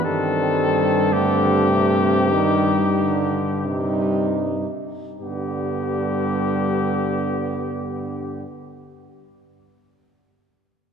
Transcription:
0.04 G2 D#3 G3 C4 A4
1.13 D3 A3 G4
1.71 C3
2.31 D#3 G3 D#4
2.97 D3
3.66 C3 G3 D#4
5.20 G2 D3 G3 B3 G4

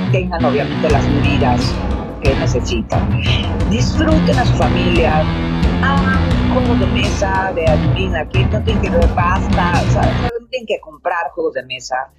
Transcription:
0.05 B1
0.40 B1 B2
0.56 D2 D3
0.73 B1 B2
0.90 B0 B1 B2, kick, floor tom
1.24 mid tom
1.41 floor tom
1.57 B0 B1, snare
1.74 floor tom
1.91 floor tom
2.25 E1 E2 E3, kick, floor tom
2.42 B0 B1
2.92 B0 B1, mid tom
3.11 muted distorted electric guitar stroke, muted fingered electric bass stroke
3.26 B0 B1, floor tom, mid tom
3.43 floor tom, mid tom
3.60 kick, floor tom
3.77 B0 B1
3.95 mid tom
4.09 F1 F2 F3, kick, floor tom
4.27 B0 B1
4.32 snare
4.45 B0 B1, floor tom
4.61 B0 B1 B2, kick, floor tom
4.95 D1 D2 D3, kick, floor tom
5.12 E1 E2 E3
5.63 F1 F2 F3, kick, mid tom
5.97 F#1 F#2 F#3, kick, floor tom, mid tom
6.14 E1 E2 E3, floor tom, mid tom
6.31 B0 B1 B2, kick, floor tom
6.65 mid tom
6.83 floor tom
6.99 B0 B1, snare
7.17 floor tom
7.35 floor tom
7.67 E1 E2 E3, kick, floor tom
7.83 B0 B1
8.34 B0 B1, mid tom
8.52 muted distorted electric guitar stroke, muted fingered electric bass stroke
8.68 B0 B1, floor tom, mid tom
8.86 floor tom, mid tom
9.02 kick, floor tom
9.19 B0 B1
9.36 floor tom, mid tom
9.52 F1 F2 F3, kick, floor tom
9.69 B0 B1
9.74 snare
9.86 B0 B1, floor tom
10.02 B0 B1 B2, kick, floor tom

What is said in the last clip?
Tengan obviamente las medidas que necesitan. Disfruten a su familia, hagan juegos de mesa, de adivina, que no tienen que, basta, o sea, no tienen que comprar juegos de mesa,